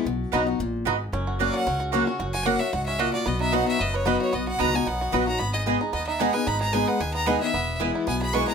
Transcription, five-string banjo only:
X:1
M:4/4
L:1/8
Q:"Swing" 1/4=225
K:B
V:1 name="Five-string banjo"
z2 [B,DF] z3 [B,DF] z | C F C F C F C F | F F F F F C F F | B, D B, F B, B B, F |
B, F B, D B, F B F | B, G B, D B, D G B | D G D B G B, B G | B,2 B, E B, G B G |]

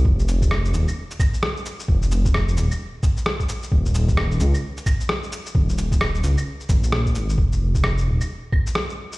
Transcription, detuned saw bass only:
X:1
M:4/4
L:1/16
Q:"Swing 16ths" 1/4=131
K:Ebmix
V:1 name="Detuned saw bass" clef=bass
F,,,2 F,,,4 E,,, z8 z | F,,,2 F,,,4 E,,, z8 z | E,,,2 E,,,4 D,, z8 z | E,,,2 E,,,4 D,, z3 B,,,4 A,,,2 |
F,,,2 F,,,4 E,,, z8 z |]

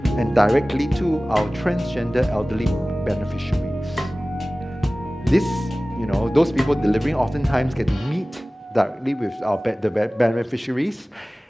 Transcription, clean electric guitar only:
X:1
M:6/8
L:1/16
Q:3/8=46
K:Blyd
V:1 name="Clean electric guitar"
C, E A E B, A C, E A E B, A | F,, A, D A, E, D F,, A, D A, E, D | B,, A, C A, D, C B,, A, C A, D, C | z12 |]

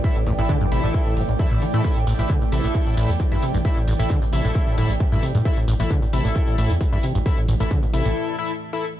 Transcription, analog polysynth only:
X:1
M:4/4
L:1/16
Q:1/4=133
K:Cmix
V:1 name="Analog polysynth"
[EAe] z2 [EAe] z2 [EAe]4 z2 [EAe] [EAe] z [EAe] | [EAe] z2 [EAe] z2 [EAe]4 [EAe] z2 [EAe] z2 | [EAe] z2 [EAe] z2 [EAe]4 [EAe] z2 [EAe] z2 | [EAe] z2 [EAe] z2 [EAe]4 [EAe] z2 [EAe] z2 |
[EAe] z2 [EAe] z2 [EAe]4 [EAe] z2 [EAe] z2 |]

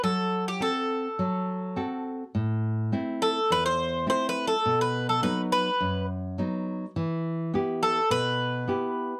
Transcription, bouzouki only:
X:1
M:4/4
L:1/16
Q:1/4=104
K:Em
V:1 name="Bouzouki"
A3 G A8- A2 z2 | z6 A2 B c3 (3c2 B2 A2- | A B2 A B z B4 z6 | z6 A2 B8 |]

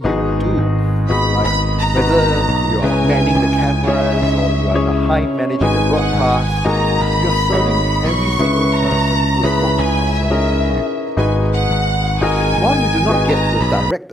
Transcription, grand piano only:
X:1
M:4/4
L:1/16
Q:1/4=86
K:G#m
V:1 name="Grand piano"
[B,DFG]4- [B,DFG] z [B,DFG]4 z [B,DFB]4 z | [CEGB]4- [CEGB] z [CDEGc]4 z [CEGc]4 z | [DFGB]4- [DFGB] z [A,DFG]4 z [DFGc]4 z | [CEGB]4- [CEGB] z [CEGB]4 z [CDEGA]4 z |
[DFGB]4- [DFGB] z [DFGA]4 z [DFGB]4 z |]
V:2 name="Grand piano" clef=bass
G,,6 z8 z2 | C,6 z8 z2 | G,,6 z8 z2 | C,6 z8 z2 |
G,,6 z8 z2 |]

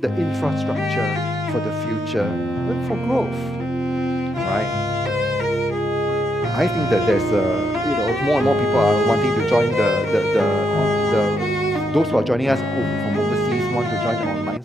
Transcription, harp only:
X:1
M:3/4
L:1/8
Q:1/4=87
K:Ab
V:1 name="Harp"
A,, E, B, A E B, | F,, C, C G F C | D,, A,, D F E D | B,,, F,, C F D C |
[K:Abmix] A,,, E,, D G E D | A,,, E,, _C G E C | A,,, E,, B, G E B, |]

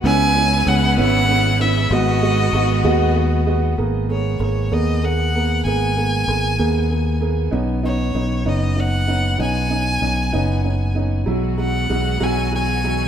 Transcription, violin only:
X:1
M:6/8
L:1/8
Q:3/8=64
K:G#m
V:1 name="Violin"
g2 f f2 e | d4 z2 | z c c d f2 | g4- g z |
z c2 d f2 | g4- g z | z f2 g g2 |]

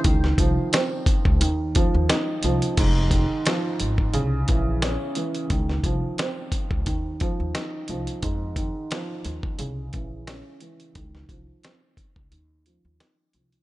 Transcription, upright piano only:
X:1
M:4/4
L:1/8
Q:"Swing 16ths" 1/4=88
K:Fm
V:1 name="Upright piano" clef=bass
E, F, C2 E, F, E F, | A,, E, F,2 D, =E, D E, | E, F, C2 E, F, E F, | A,, E, F,2 D, =E, D E, |
E, F, C2 E, F, E F, |]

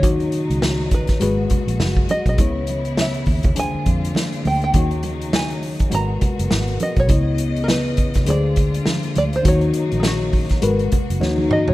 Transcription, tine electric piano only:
X:1
M:4/4
L:1/8
Q:"Swing 16ths" 1/4=102
K:G#m
V:1 name="Tine electric piano"
[D,DFc]4 [G,FGB]4 | [C,B,Ec]4 [=D,=DG^B]4 | [D,DFc]4 [G,FAB]4 | [C,B,Ed]4 [=D,=DG^B]4 |
[D,DFc]4 [G,FAB]2 [D,DFc]2 |]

